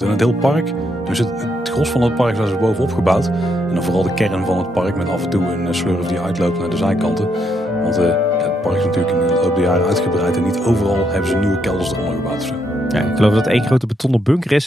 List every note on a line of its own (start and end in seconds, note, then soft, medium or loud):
0.00 0.74 A#2 medium
0.00 0.74 F3 soft
0.00 0.69 A#3 medium
0.00 0.71 D4 medium
0.00 0.39 A#4 soft
0.00 0.69 A#4 medium
0.00 0.75 G#5 medium
0.05 0.74 G#3 soft
0.05 0.13 A#3 soft
0.05 0.41 D5 medium
0.05 0.13 F5 medium
0.05 0.13 G#5 soft
0.23 0.56 F4 soft
0.40 0.48 A#3 soft
0.40 1.05 A#4 medium
0.40 1.39 A#4 soft
0.40 0.48 F5 soft
0.40 0.48 G#5 soft
0.57 0.74 F4 soft
0.72 1.00 D#2 medium
0.72 1.71 D#3 medium
0.72 2.70 A#3 soft
0.72 1.05 C4 medium
0.72 2.76 A#4 medium
0.72 2.75 G5 medium
0.89 1.87 D#4 soft
1.05 2.04 G3 soft
1.05 1.14 A#3 soft
1.05 2.38 A#3 medium
1.05 1.74 C5 medium
1.05 1.14 D#5 soft
1.05 1.13 G5 soft
1.23 1.56 G4 soft
1.40 1.49 A#3 soft
1.40 2.38 A#4 soft
1.40 1.48 D#5 soft
1.40 1.49 G5 soft
1.57 2.21 G4 soft
1.73 1.99 D#2 medium
1.73 2.75 D#3 medium
1.73 2.04 A#4 medium
1.88 2.74 D#4 soft
2.04 2.75 G3 soft
2.04 2.13 A#3 soft
2.04 3.08 G4 medium
2.04 2.13 D#5 medium
2.04 2.14 G5 soft
2.22 2.55 G4 soft
2.39 2.72 A#3 medium
2.39 2.47 A#3 soft
2.39 2.74 A#4 soft
2.39 2.48 D#5 medium
2.39 2.48 G5 soft
2.57 2.74 G4 medium
2.73 3.01 F1 medium
2.73 3.01 F2 medium
2.73 3.74 F3 medium
2.73 3.75 G#3 medium
2.73 3.41 G4 medium
2.73 4.72 C5 medium
2.73 3.73 F5 medium
2.89 4.04 C4 soft
3.06 3.15 G#3 soft
3.06 3.74 F4 soft
3.06 3.44 A#4 medium
3.06 3.15 C5 medium
3.06 3.15 F5 soft
3.24 3.56 G#4 soft
3.41 3.49 G#3 soft
3.41 3.74 F4 medium
3.41 3.72 G#4 medium
3.41 6.70 C5 soft
3.41 3.51 C5 soft
3.41 3.49 F5 soft
3.57 3.74 G#4 soft
3.72 4.01 C2 medium
3.72 4.73 C3 medium
3.72 4.72 A#3 soft
3.72 4.73 E4 medium
3.72 4.08 G4 medium
3.72 4.75 G5 medium
3.88 4.73 G3 soft
4.06 4.14 A#3 soft
4.06 4.73 C5 medium
4.06 4.15 C5 medium
4.06 4.15 G5 medium
4.22 4.55 G4 soft
4.40 4.50 A#3 soft
4.40 4.74 A#4 soft
4.40 4.49 C5 medium
4.40 4.49 G5 soft
4.56 4.74 G4 medium
4.73 5.00 F1 medium
4.73 5.69 F2 medium
4.73 5.00 F2 medium
4.73 6.39 G#3 medium
4.73 5.06 D4 medium
4.73 5.15 A#4 medium
4.73 6.39 C5 medium
4.73 6.43 F5 medium
4.88 5.85 C3 soft
5.05 5.14 G#3 soft
5.05 6.02 C4 soft
5.05 6.19 C4 loud
5.05 5.14 C5 medium
5.05 5.14 F5 medium
5.22 5.54 F4 soft
5.38 5.47 G#3 medium
5.38 6.35 G#4 medium
5.38 5.71 G#4 medium
5.38 5.48 C5 medium
5.38 5.47 F5 medium
5.55 6.19 F4 medium
5.69 5.97 F1 medium
5.69 6.70 F2 medium
5.69 5.97 F2 medium
5.69 6.04 C5 medium
5.86 6.70 C3 soft
6.03 6.11 G#3 soft
6.03 6.99 C4 medium
6.03 6.12 C5 medium
6.03 6.37 D5 medium
6.03 6.12 F5 medium
6.20 6.51 F4 soft
6.36 6.45 G#3 medium
6.36 6.69 G#4 medium
6.36 6.67 G#4 medium
6.36 6.45 C5 medium
6.36 6.67 C5 medium
6.36 6.46 F5 medium
6.52 6.69 F4 medium
6.67 6.95 A1 medium
6.67 7.63 A2 medium
6.67 6.95 A2 medium
6.67 8.60 A3 medium
6.67 7.01 F#4 loud
6.67 8.60 C5 medium
6.67 6.99 D5 medium
6.67 8.60 F#5 medium
6.83 7.79 A3 soft
7.00 7.09 A3 medium
7.00 7.96 C4 medium
7.00 7.35 A4 medium
7.00 7.36 C5 medium
7.00 7.09 C5 medium
7.00 7.08 F#5 medium
7.17 7.49 D4 medium
7.34 7.42 A3 medium
7.34 8.30 F#4 medium
7.34 7.67 A4 medium
7.34 7.42 C5 medium
7.34 7.66 C5 loud
7.34 7.42 F#5 medium
7.50 8.13 D4 medium
7.65 7.92 A1 medium
7.65 8.64 A2 medium
7.65 7.93 A2 medium
7.65 7.99 B4 medium
7.65 8.62 D5 loud
7.81 8.64 A3 soft
7.97 8.05 A3 medium
7.97 8.64 C4 medium
7.97 8.30 A4 medium
7.97 8.06 C5 medium
7.97 8.06 F#5 medium
8.14 8.47 D4 medium
8.31 8.39 A3 medium
8.31 8.64 F#4 medium
8.31 8.64 C5 medium
8.31 8.40 C5 medium
8.31 8.39 F#5 medium
8.48 9.11 D4 medium
8.63 8.90 G1 medium
8.63 9.09 G2 medium
8.63 9.60 G2 medium
8.63 8.90 G2 medium
8.63 10.58 B3 medium
8.63 9.61 B4 loud
8.63 10.58 B4 medium
8.63 8.96 D5 medium
8.63 10.64 G5 medium
8.79 9.75 D3 soft
8.95 9.92 B3 medium
8.95 9.03 B3 medium
8.95 9.04 B4 medium
8.95 9.04 D5 medium
8.95 9.31 E5 medium
9.13 9.44 D4 medium
9.29 9.38 B3 medium
9.29 10.27 G4 medium
9.29 9.38 B4 medium
9.29 9.37 D5 medium
9.29 9.61 D5 medium
9.45 10.10 D4 medium
9.61 9.88 G1 medium
9.61 10.63 G2 medium
9.61 9.89 G2 medium
9.61 10.27 A4 loud
9.61 9.95 E5 medium
9.76 10.63 D3 medium
9.93 10.94 B3 medium
9.93 10.02 B3 medium
9.93 10.03 B4 medium
9.93 10.01 D5 medium
9.93 10.27 D5 medium
10.11 10.44 D4 medium
10.28 10.62 B3 loud
10.28 10.36 B3 medium
10.28 11.28 G4 medium
10.28 10.38 B4 medium
10.28 10.63 D5 medium
10.28 10.37 D5 medium
10.45 10.63 D4 medium
10.61 10.89 E1 medium
10.61 11.63 E2 medium
10.61 10.90 E2 medium
10.61 11.63 B3 medium
10.61 11.29 G4 loud
10.61 11.63 B4 medium
10.61 10.96 E5 medium
10.61 12.64 E5 medium
10.78 11.63 B2 soft
10.94 11.03 B3 medium
10.94 11.63 B3 medium
10.94 11.61 B4 medium
10.94 11.03 B4 medium
10.94 11.02 E5 medium
11.12 11.44 E4 medium
11.29 11.37 B3 medium
11.29 11.61 F#4 loud
11.29 11.63 G4 medium
11.29 11.37 B4 medium
11.29 11.37 E5 medium
11.45 12.11 E4 medium
11.61 11.89 C2 medium
11.61 12.65 C3 medium
11.61 12.64 A3 medium
11.61 11.94 E4 medium
11.61 11.95 C5 medium
11.61 12.63 C5 medium
11.77 12.65 C4 soft
11.93 12.97 A3 medium
11.93 12.03 A3 medium
11.93 12.30 D4 medium
11.93 12.32 D5 medium
11.93 12.02 E5 medium
11.93 12.03 E5 medium
12.12 12.45 E4 soft
12.29 12.38 A3 medium
12.29 12.64 C4 medium
12.29 13.34 A4 medium
12.29 12.38 E5 medium
12.29 12.65 E5 medium
12.29 12.38 E5 medium
12.46 12.65 E4 medium
12.63 12.93 D2 medium
12.63 13.68 D3 medium
12.63 12.70 D3 soft
12.63 13.77 A3 medium
12.63 13.36 B3 medium
12.63 13.77 D5 medium
12.63 13.77 F#5 medium
12.71 12.77 D3 soft
12.79 12.85 D3 soft
12.79 13.77 D4 soft
12.94 13.02 D3 soft
12.94 13.77 A3 medium
12.99 13.10 D3 soft
12.99 13.08 A3 medium
12.99 13.07 D5 medium
12.99 13.07 F#5 medium
13.11 13.18 D3 soft
13.17 13.26 D3 soft
13.17 13.52 F#4 soft
13.27 13.34 D3 soft
13.35 13.42 D3 soft
13.35 13.77 A3 medium
13.35 13.44 A3 medium
13.35 13.77 A4 medium
13.35 13.43 D5 medium
13.35 13.45 F#5 soft
13.43 13.50 D3 soft
13.51 13.57 D3 medium
13.51 13.77 F#4 medium
13.58 13.64 D3 medium
13.65 13.72 D3 medium
13.70 13.77 D2 medium
13.70 13.77 D3 medium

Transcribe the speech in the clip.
En het heel park, dus het, het gros van het park is dus bovenop gebouwd. En dan vooral de kern van het park met af en toe een slurf die uitloopt naar de zijkanten. Want uh, ja, het park is natuurlijk in de loop der jaren uitgebreid. En niet overal hebben ze nieuwe kelders eronder gebouwd of zo. Ja, ik geloof dat één grote betonnen bunker is.